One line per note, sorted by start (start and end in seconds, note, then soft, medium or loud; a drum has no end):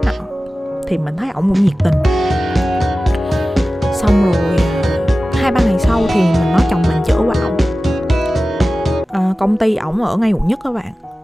0.00 0.32 D#5 loud
0.00 kick medium
0.00 crash medium
0.30 0.55 C#5 medium
0.55 1.26 C#5 medium
1.54 snare soft
1.67 high tom medium
1.80 2.07 D#5 medium
1.80 mid tom medium
1.92 floor tom medium
2.04 4.02 F#1 medium
2.04 4.02 F#2 medium
2.04 2.26 C#4 medium
2.04 2.26 F#4 medium
2.04 2.29 F#4 loud
2.04 2.26 G#4 loud
2.04 2.30 F#5 loud
2.04 kick loud
2.04 crash medium
2.30 2.51 C#4 medium
2.30 2.54 D#4 medium
2.30 2.51 F#4 medium
2.30 2.51 A#4 medium
2.30 3.08 F#5 loud
2.30 closed hi-hat medium
2.30 floor tom medium
2.54 2.76 C#4 medium
2.54 2.80 C#4 medium
2.54 2.76 F#4 medium
2.54 2.76 G#4 medium
2.54 kick loud
2.54 snare loud
2.54 closed hi-hat medium
2.80 3.01 C#4 medium
2.80 2.92 D#4 medium
2.80 3.02 F#4 medium
2.80 3.02 B4 medium
2.80 closed hi-hat medium
2.80 floor tom medium
3.06 3.27 C#4 medium
3.06 3.27 F#4 medium
3.06 3.27 G#4 medium
3.06 3.59 D#5 medium
3.06 kick loud
3.06 closed hi-hat medium
3.31 3.52 C#4 medium
3.31 3.43 D#4 medium
3.31 3.52 F#4 medium
3.31 3.53 G#4 medium
3.31 closed hi-hat medium
3.31 floor tom medium
3.56 3.78 C#4 medium
3.56 3.78 F#4 medium
3.56 3.78 B4 medium
3.56 3.82 C#5 medium
3.56 kick medium
3.56 snare loud
3.56 closed hi-hat medium
3.81 4.02 C#4 medium
3.81 3.94 C#4 medium
3.81 4.03 F#4 medium
3.81 4.03 B4 medium
3.81 4.08 C#5 medium
3.81 closed hi-hat medium
3.81 floor tom medium
4.07 5.79 F#1 medium
4.07 5.79 F#2 medium
4.07 4.28 C#4 loud
4.07 4.28 F#4 medium
4.07 4.31 F#4 loud
4.07 4.28 A#4 loud
4.07 4.32 D#5 medium
4.07 kick loud
4.07 closed hi-hat medium
4.32 4.53 C#4 medium
4.32 4.56 D#4 medium
4.32 4.53 F#4 medium
4.32 4.54 G#4 medium
4.32 5.84 C#5 loud
4.32 closed hi-hat medium
4.32 floor tom medium
4.57 4.78 C#4 medium
4.57 4.82 C#4 medium
4.57 4.78 F#4 medium
4.57 4.79 G#4 medium
4.57 kick loud
4.57 snare loud
4.57 closed hi-hat medium
4.83 5.04 C#4 medium
4.83 4.95 D#4 medium
4.83 5.04 F#4 medium
4.83 5.04 B4 medium
4.83 closed hi-hat medium
4.83 floor tom medium
5.08 5.29 C#4 loud
5.08 5.29 F#4 loud
5.08 5.29 G#4 loud
5.08 kick loud
5.08 closed hi-hat medium
5.32 5.54 C#4 medium
5.32 5.45 C#4 medium
5.32 5.54 F#4 medium
5.32 5.54 G#4 loud
5.32 closed hi-hat medium
5.32 floor tom medium
5.58 5.79 C#4 medium
5.58 5.79 F#4 medium
5.58 5.80 A#4 medium
5.58 kick medium
5.58 snare loud
5.58 closed hi-hat medium
5.82 7.81 E2 medium
5.82 7.81 E3 medium
5.82 6.25 E4 medium
5.82 6.26 F#4 medium
5.82 6.26 G#4 medium
5.82 6.08 D#5 medium
5.82 kick loud
5.82 floor tom medium
5.82 crash medium
6.09 6.32 E4 medium
6.09 6.20 F#5 loud
6.09 closed hi-hat medium
6.33 6.58 D#4 medium
6.33 6.55 E4 medium
6.33 6.55 F#4 medium
6.33 6.55 A#4 medium
6.33 7.05 F#5 loud
6.33 closed hi-hat medium
6.33 floor tom medium
6.58 6.83 C#4 medium
6.58 6.80 E4 medium
6.58 6.80 F#4 medium
6.58 6.80 G#4 medium
6.58 kick loud
6.58 snare loud
6.58 closed hi-hat medium
6.84 6.96 D#4 medium
6.84 7.05 E4 medium
6.84 7.06 F#4 medium
6.84 7.06 A#4 medium
6.84 closed hi-hat medium
6.84 floor tom medium
7.08 7.30 E4 medium
7.08 7.30 F#4 medium
7.08 7.31 G#4 loud
7.08 7.60 D#5 loud
7.08 kick loud
7.08 closed hi-hat medium
7.34 7.46 D#4 medium
7.34 7.55 E4 medium
7.34 7.56 F#4 medium
7.34 7.56 B4 medium
7.34 closed hi-hat medium
7.34 floor tom medium
7.59 7.81 E4 medium
7.59 7.81 F#4 medium
7.59 7.81 B4 medium
7.59 7.83 C#5 medium
7.59 kick loud
7.59 snare loud
7.59 closed hi-hat medium
7.84 9.04 E2 medium
7.84 9.04 E3 medium
7.84 7.97 C#4 medium
7.84 8.06 E4 medium
7.84 8.06 F#4 medium
7.84 8.06 G#4 medium
7.84 8.11 C#5 loud
7.84 closed hi-hat medium
7.84 floor tom medium
8.09 8.31 E4 medium
8.09 8.34 E4 loud
8.09 8.31 F#4 medium
8.09 8.31 B4 loud
8.09 8.37 D#5 loud
8.09 kick loud
8.09 closed hi-hat medium
8.35 8.59 D#4 medium
8.35 8.56 E4 medium
8.35 8.56 F#4 medium
8.35 8.56 A#4 medium
8.35 9.04 C#5 loud
8.35 closed hi-hat medium
8.35 floor tom medium
8.60 8.84 C#4 medium
8.60 8.81 E4 medium
8.60 8.81 F#4 medium
8.60 8.82 G#4 medium
8.60 kick loud
8.60 snare loud
8.60 closed hi-hat medium
8.86 8.98 D#4 medium
8.86 9.04 E4 medium
8.86 9.04 F#4 medium
8.86 9.04 G#4 medium
8.86 closed hi-hat medium
8.86 floor tom medium